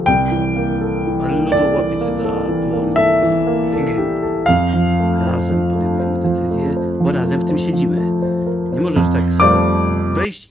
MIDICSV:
0, 0, Header, 1, 2, 480
1, 0, Start_track
1, 0, Key_signature, -1, "major"
1, 0, Tempo, 970874
1, 35, Time_signature, 9, 3, 24, 8
1, 1956, Tempo, 1013514
1, 3396, Tempo, 980392
1, 4356, Tempo, 927357
1, 5025, End_track
2, 0, Start_track
2, 0, Title_t, "Grand piano"
2, 0, Program_c, 0, 0
2, 0, Control_c, 0, 64, 127
2, 0, Note_on_c, 0, 69, 37
2, 30, Note_on_c, 0, 79, 94
2, 39, Note_on_c, 0, 36, 49
2, 45, Control_c, 0, 64, 0
2, 50, Note_off_c, 0, 69, 0
2, 117, Control_c, 0, 64, 127
2, 156, Note_on_c, 0, 52, 36
2, 278, Note_on_c, 0, 58, 35
2, 349, Note_off_c, 0, 52, 0
2, 402, Note_on_c, 0, 69, 39
2, 471, Note_off_c, 0, 58, 0
2, 530, Note_on_c, 0, 52, 38
2, 593, Note_off_c, 0, 69, 0
2, 642, Note_on_c, 0, 58, 37
2, 715, Note_off_c, 0, 52, 0
2, 750, Note_on_c, 0, 74, 80
2, 754, Note_off_c, 0, 79, 0
2, 764, Note_on_c, 0, 69, 44
2, 829, Note_off_c, 0, 58, 0
2, 879, Note_on_c, 0, 52, 41
2, 949, Note_off_c, 0, 69, 0
2, 994, Note_on_c, 0, 58, 47
2, 1066, Note_off_c, 0, 52, 0
2, 1111, Note_on_c, 0, 69, 46
2, 1184, Note_off_c, 0, 58, 0
2, 1230, Note_on_c, 0, 52, 43
2, 1303, Note_off_c, 0, 69, 0
2, 1350, Note_on_c, 0, 58, 43
2, 1422, Note_off_c, 0, 52, 0
2, 1463, Note_on_c, 0, 76, 91
2, 1468, Note_off_c, 0, 74, 0
2, 1472, Note_on_c, 0, 69, 51
2, 1542, Note_off_c, 0, 58, 0
2, 1595, Note_on_c, 0, 52, 53
2, 1664, Note_off_c, 0, 69, 0
2, 1715, Note_on_c, 0, 58, 53
2, 1787, Note_off_c, 0, 52, 0
2, 1845, Note_on_c, 0, 69, 47
2, 1909, Note_off_c, 0, 58, 0
2, 1966, Note_on_c, 0, 67, 42
2, 2033, Note_off_c, 0, 69, 0
2, 2080, Note_off_c, 0, 67, 0
2, 2084, Note_on_c, 0, 69, 45
2, 2180, Note_off_c, 0, 36, 0
2, 2193, Note_off_c, 0, 76, 0
2, 2194, Note_on_c, 0, 77, 84
2, 2201, Note_off_c, 0, 69, 0
2, 2207, Control_c, 0, 64, 0
2, 2207, Note_on_c, 0, 41, 51
2, 2284, Control_c, 0, 64, 127
2, 2325, Note_on_c, 0, 53, 38
2, 2450, Note_on_c, 0, 57, 38
2, 2516, Note_off_c, 0, 53, 0
2, 2577, Note_on_c, 0, 72, 36
2, 2638, Note_off_c, 0, 57, 0
2, 2686, Note_on_c, 0, 53, 38
2, 2761, Note_off_c, 0, 72, 0
2, 2806, Note_on_c, 0, 57, 35
2, 2875, Note_off_c, 0, 53, 0
2, 2922, Note_on_c, 0, 72, 39
2, 2995, Note_off_c, 0, 57, 0
2, 3040, Note_on_c, 0, 53, 36
2, 3113, Note_off_c, 0, 72, 0
2, 3164, Note_on_c, 0, 57, 39
2, 3231, Note_off_c, 0, 53, 0
2, 3287, Note_on_c, 0, 72, 38
2, 3352, Note_off_c, 0, 57, 0
2, 3399, Note_on_c, 0, 53, 35
2, 3473, Note_off_c, 0, 72, 0
2, 3516, Note_on_c, 0, 57, 34
2, 3590, Note_off_c, 0, 53, 0
2, 3638, Note_on_c, 0, 72, 39
2, 3706, Note_off_c, 0, 57, 0
2, 3755, Note_on_c, 0, 53, 36
2, 3827, Note_off_c, 0, 72, 0
2, 3875, Note_on_c, 0, 57, 39
2, 3947, Note_off_c, 0, 53, 0
2, 3997, Note_on_c, 0, 72, 36
2, 4069, Note_off_c, 0, 57, 0
2, 4114, Note_on_c, 0, 70, 34
2, 4117, Note_off_c, 0, 77, 0
2, 4192, Note_off_c, 0, 72, 0
2, 4238, Note_off_c, 0, 70, 0
2, 4242, Note_on_c, 0, 72, 38
2, 4343, Note_off_c, 0, 41, 0
2, 4357, Note_on_c, 0, 41, 61
2, 4358, Note_off_c, 0, 72, 0
2, 4367, Control_c, 0, 64, 0
2, 4459, Control_c, 0, 64, 127
2, 4583, Note_on_c, 0, 86, 84
2, 4592, Note_off_c, 0, 41, 0
2, 4593, Note_on_c, 0, 74, 64
2, 4594, Note_on_c, 0, 55, 41
2, 4597, Note_on_c, 0, 57, 42
2, 4598, Note_on_c, 0, 65, 42
2, 4601, Note_on_c, 0, 72, 44
2, 5025, Note_off_c, 0, 55, 0
2, 5025, Note_off_c, 0, 57, 0
2, 5025, Note_off_c, 0, 65, 0
2, 5025, Note_off_c, 0, 72, 0
2, 5025, Note_off_c, 0, 74, 0
2, 5025, Note_off_c, 0, 86, 0
2, 5025, End_track
0, 0, End_of_file